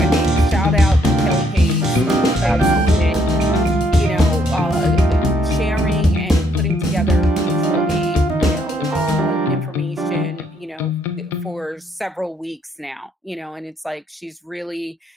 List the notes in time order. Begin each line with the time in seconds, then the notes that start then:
Already playing: D#3 A#3
0.00 D#2 D4 F4 G4, high conga, shekere
0.12 snare, ride bell
0.24 D#2, ride bell, shekere
0.38 muted clean electric guitar stroke, kick, claves
0.51 D#2, ride bell, high conga, low conga, shekere
0.65 D#3, high conga
0.78 D#3, kick, ride bell, claves, shekere
0.92 kick
1.03 D2 C3 A#3 D4 F4 G4, snare, ride bell, high conga, shekere
1.18 snare, ride bell, high conga
1.30 D3, ride bell, claves, shekere
1.56 kick, open hi-hat, high conga, low conga, claves, shekere
1.70 D#3, ride bell
1.81 A#3 D4 F4 G4, ride bell
1.85 shekere
1.95 C3 F3, claves
2.07 A#3 D4 F4 G4 D#5, snare, ride bell, high conga, shekere
2.24 snare
2.33 A#1 F5, muted clean electric guitar stroke, ride bell, shekere
2.48 D2, claves
2.60 C2 F3 A#3 D4 F4 G4 G5, open hi-hat, high conga, low conga, shekere
2.74 high conga
2.87 F2 F3 G3 A3 D#4, kick, closed hi-hat, claves, shekere
3.01 kick
3.14 C2, snare, closed hi-hat, high conga, shekere
3.28 D#3, snare, closed hi-hat
3.39 D#4, closed hi-hat, claves, shekere
3.49 E4 F4
3.54 F3, snare
3.65 closed hi-hat, high conga, low conga, claves, shekere
3.80 closed hi-hat
3.93 F2 D3, kick, closed hi-hat, shekere
4.05 D#4, low conga, claves
4.18 D#2 D#3, kick, snare, closed hi-hat, high conga, shekere
4.32 C4, closed hi-hat
4.44 C4, closed hi-hat, shekere
4.58 D3 F3, claves
4.71 F4, open hi-hat, high conga, low conga, shekere
4.84 D#2 D#3, closed hi-hat, high conga
4.97 F2 G3 A3 D#4, kick, closed hi-hat, claves
5.12 kick
5.23 C2 C3, closed hi-hat, high conga
5.51 D3, closed hi-hat, claves
5.76 G3 A3 D#4, closed hi-hat, high conga, low conga, claves
5.90 D#3, closed hi-hat
6.04 F2, kick, closed hi-hat, high conga
6.16 F3, claves
6.30 D#2, kick, snare, closed hi-hat, high conga
6.55 D#3, closed hi-hat
6.70 F3, claves
6.82 F3, snare, open hi-hat, high conga, low conga
6.96 D#2, closed hi-hat, high conga
7.08 F3 G3 D4, kick, closed hi-hat
7.23 kick
7.36 snare, closed hi-hat, high conga
7.48 D#3, closed hi-hat
7.63 D#4, closed hi-hat
7.73 F3 E4
7.77 F4
7.89 snare, closed hi-hat, high conga, low conga
8.03 closed hi-hat
8.15 D3, kick, closed hi-hat
8.30 D#4, low conga
8.41 D#3, kick, snare, closed hi-hat, high conga
8.54 C4, closed hi-hat
8.69 C4, closed hi-hat
8.82 D3, snare
8.93 A#4, open hi-hat, low conga
9.08 D#3, snare, closed hi-hat, high conga
9.19 F3 G3 D4
9.47 C3
9.75 D3
9.97 F3 G3 D4
10.15 D#3
10.40 muted clean electric guitar stroke
10.80 D#3
11.06 F3
11.32 F3